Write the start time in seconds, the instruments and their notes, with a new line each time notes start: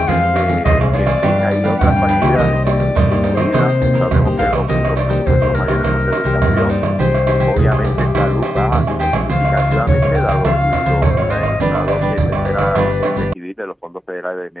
Already playing: nylon-string guitar G#3 C4 G#4
0.07 fingered electric bass F2, nylon-string guitar F3, cavaquinho F4 G#4 C5 F5, clarinet F5, pandeiro, shaker, surdo
0.22 cavaquinho G#4 C5 F5, pandeiro, shaker
0.36 muted cavaquinho stroke, pandeiro, tamborim, shaker
0.49 nylon-string guitar G#3 C4 G#4, pandeiro, shaker
0.65 fingered electric bass C2, nylon-string guitar C3, cavaquinho F4 G#4 C5 F5, clarinet D#5, pandeiro, tamborim, shaker, surdo
0.80 nylon-string guitar G#3 C4 G#4, cavaquinho G#4 C5 F5, pandeiro, tamborim, shaker
0.93 cavaquinho F4 G#4 C5 F5, clarinet D5, pandeiro
1.06 cavaquinho G#4 C5 F5, pandeiro, tamborim, shaker
1.23 nylon-string guitar G2 F3 B3 D4, fingered electric bass G2, cavaquinho D4 G4 B4 F5, pandeiro, tamborim, shaker, surdo
1.38 cavaquinho G4 B4 F5, pandeiro, shaker
1.51 muted cavaquinho stroke, pandeiro, shaker
1.64 nylon-string guitar F3 B3 D4, cavaquinho G4 B4 F5, pandeiro, shaker
1.79 fingered electric bass G2, nylon-string guitar D3, clarinet G5, pandeiro, tamborim, shaker, surdo
1.95 nylon-string guitar F3 B3 D4, cavaquinho G4 B4 F5, pandeiro, shaker
2.08 cavaquinho D4 G4 B4 F5, pandeiro
2.21 fingered electric bass C#2, nylon-string guitar A#3 D#4 G4, cavaquinho G4 B4 F5, pandeiro, tamborim, shaker
2.36 fingered electric bass C2, nylon-string guitar C3, cavaquinho D#4 A#4 C5, clarinet D#5, pandeiro, shaker, surdo
2.40 cavaquinho D#5
2.53 cavaquinho A#4 C5 D#5, pandeiro, shaker
2.64 nylon-string guitar A#3 D#4 G4, clarinet D5, muted cavaquinho stroke, pandeiro, tamborim
2.80 pandeiro, shaker
2.95 nylon-string guitar G2, fingered electric bass G2, cavaquinho D#4 A#4 C5 D#5, pandeiro, tamborim, shaker, surdo
3.10 nylon-string guitar A#3 D#4 G4, cavaquinho A#4 C5 D#5, pandeiro, tamborim, shaker
3.23 cavaquinho D#4 A#4 C5 D#5, pandeiro
3.35 cavaquinho A#4 C5 D#5, clarinet C5, pandeiro, tamborim, shaker
3.52 nylon-string guitar C3 A#3 D#4 G4, fingered electric bass C3, cavaquinho D#4 A#4 C5 D#5, pandeiro, tamborim, shaker, surdo
3.68 cavaquinho A#4 C5 D#5, pandeiro, shaker
3.81 nylon-string guitar A#3 D#4 G4, muted cavaquinho stroke, pandeiro, surdo
3.93 cavaquinho A#4 C5 D#5, pandeiro, shaker
4.11 fingered electric bass C2, nylon-string guitar G2, pandeiro, tamborim, shaker, surdo
4.25 fingered electric bass G1, nylon-string guitar A#3 D#4 G4, cavaquinho A#4 C5 D#5, pandeiro, shaker
4.37 fingered electric bass A#1, cavaquinho D#4 A#4 C5 D#5, clarinet F5, pandeiro
4.50 fingered electric bass C2, cavaquinho A#4 C5 D#5, pandeiro, tamborim, shaker
4.68 fingered electric bass C2, nylon-string guitar C3 A#3 D#4 G4, cavaquinho D#4 A#4 C5 D#5, clarinet D#5, pandeiro, shaker, surdo
4.85 pandeiro, tamborim, shaker
4.95 cavaquinho D#4 A#4 C5 D#5, clarinet D5, pandeiro, tamborim
5.09 nylon-string guitar A#3 D#4 G4, cavaquinho D#4 A#4 C5 D#5, pandeiro, shaker
5.26 fingered electric bass C2, nylon-string guitar G2, clarinet C5, pandeiro, shaker, surdo
5.40 nylon-string guitar A#3 D#4 G4, cavaquinho A#4 C5 D#5, pandeiro, tamborim, shaker
5.55 clarinet A#4, pandeiro, shaker
5.66 fingered electric bass C2, nylon-string guitar A#3 D#4 G4, cavaquinho A#4 C5 D#5, pandeiro, tamborim, shaker
5.83 fingered electric bass C2, nylon-string guitar C3 A#3 D#4 G4, cavaquinho D#4 A#4 C5 D#5, pandeiro, tamborim, shaker, surdo
6.00 pandeiro, shaker
6.10 cavaquinho D#4 A#4 C5 D#5, pandeiro, tamborim
6.24 fingered electric bass C2, nylon-string guitar A#3 D#4 G4, cavaquinho D#4 A#4 C5 D#5, pandeiro, shaker
6.42 fingered electric bass G2, nylon-string guitar G2, pandeiro, tamborim, shaker, surdo
6.56 nylon-string guitar A#3 D#4 G4, cavaquinho A#4 C5 D#5, pandeiro, tamborim, shaker
6.69 cavaquinho D#4 A#4 C5 D#5, clarinet D5, pandeiro
6.83 fingered electric bass G2, cavaquinho A#4 C5 D#5, pandeiro, tamborim, shaker
6.99 fingered electric bass C2, nylon-string guitar C3 G#3 D#4 G4, cavaquinho G4 C5 D#5 G#5, clarinet C5, pandeiro, shaker, surdo
7.14 pandeiro, tamborim, shaker
7.27 nylon-string guitar G#3 D#4 G4, cavaquinho G4 C5 D#5 G#5, pandeiro, tamborim, shaker
7.40 cavaquinho G4 C5 D#5 G#5, pandeiro, shaker
7.56 fingered electric bass C2, nylon-string guitar C3, clarinet G#4, pandeiro, shaker, surdo
7.72 nylon-string guitar G#3 D#4 G4, cavaquinho C5 D#5 G#5, pandeiro, tamborim, shaker
7.85 clarinet G4, pandeiro
7.97 fingered electric bass C2, nylon-string guitar G#3 D#4 G4, cavaquinho C5 D#5 G#5, pandeiro, tamborim, shaker
8.14 fingered electric bass C2, nylon-string guitar C3 G#3 D#4 G4, cavaquinho G4 C5 D#5 G#5, pandeiro, tamborim, shaker, surdo
8.30 pandeiro, shaker
8.43 cavaquinho G4 C5 D#5 G#5, pandeiro, tamborim
8.55 fingered electric bass C2, nylon-string guitar G#3 D#4 G4, cavaquinho G4 C5 D#5 G#5, pandeiro, shaker
8.72 fingered electric bass D#2, nylon-string guitar C3, pandeiro, tamborim, shaker, surdo
8.87 nylon-string guitar G#3 D#4 G4, cavaquinho C5 D#5 G#5, pandeiro, tamborim, shaker
8.99 cavaquinho G4 C5 D#5 G#5, clarinet G5, pandeiro
9.13 fingered electric bass A#1, nylon-string guitar F3 G#3 C4, cavaquinho C5 D#5 G#5, pandeiro, tamborim, shaker
9.29 fingered electric bass C#2, nylon-string guitar C#3, cavaquinho F4 C5 C#5 F5, clarinet F5, pandeiro, shaker, surdo
9.45 pandeiro, tamborim, shaker
9.57 cavaquinho F4 C5 C#5 F5, pandeiro, tamborim
9.71 nylon-string guitar F3 G#3 C4, cavaquinho F4 C5 C#5 F5, pandeiro, shaker
9.87 fingered electric bass C#2, nylon-string guitar G#2, clarinet C#5, pandeiro, shaker, surdo
10.02 nylon-string guitar F3 G#3 C4, cavaquinho C5 C#5 F5, pandeiro, tamborim, shaker
10.15 clarinet G5, pandeiro, shaker
10.28 fingered electric bass C#2, cavaquinho C5 C#5 F5, pandeiro, tamborim, shaker
10.44 fingered electric bass C#2, nylon-string guitar C#3 F3 G#3 C4, cavaquinho F4 C5 C#5 F5, clarinet F5, pandeiro, tamborim, shaker, surdo
10.60 pandeiro, shaker
10.72 cavaquinho F4 C5 C#5 F5, pandeiro, tamborim, surdo
10.86 fingered electric bass C#2, nylon-string guitar F3 G#3 C4, cavaquinho F4 C5 C#5 F5, pandeiro, shaker
11.02 fingered electric bass G#1, nylon-string guitar G#2, clarinet C#5, pandeiro, tamborim, shaker, surdo
11.10 clarinet C5
11.17 nylon-string guitar F3 G#3 C4, cavaquinho C5 C#5 F5, clarinet C#5, pandeiro, tamborim, shaker
11.30 cavaquinho F4 C5 C#5 F5, clarinet D#5, pandeiro
11.43 fingered electric bass G#1, cavaquinho C5 C#5 F5, pandeiro, tamborim, shaker
11.60 fingered electric bass G1, nylon-string guitar G2 G3 B3 D4, cavaquinho D4 G4 B4 D5, clarinet D5, pandeiro, shaker, surdo
11.75 pandeiro, tamborim, shaker
11.88 cavaquinho D4 G4 B4 D5, clarinet D5, pandeiro, tamborim
12.01 nylon-string guitar G3 B3 D4, cavaquinho D4 G4 B4 D5, pandeiro, shaker
12.18 fingered electric bass G1, nylon-string guitar D3, pandeiro, shaker, surdo
12.32 nylon-string guitar G3 B3 D4, cavaquinho G4 B4 D5, pandeiro, tamborim, shaker
12.45 clarinet B4, pandeiro
12.58 fingered electric bass G1, cavaquinho G4 B4 D5, pandeiro, tamborim, shaker
12.75 fingered electric bass G1, nylon-string guitar G2 G3 B3 D4, cavaquinho D4 G4 B4 D5, pandeiro, tamborim, shaker, surdo
12.91 pandeiro, shaker
13.03 cavaquinho D4 G4 B4 D5, pandeiro, tamborim, shaker
13.16 fingered electric bass G1, nylon-string guitar G3 B3 D4, cavaquinho D4 G4 B4 D5, pandeiro, shaker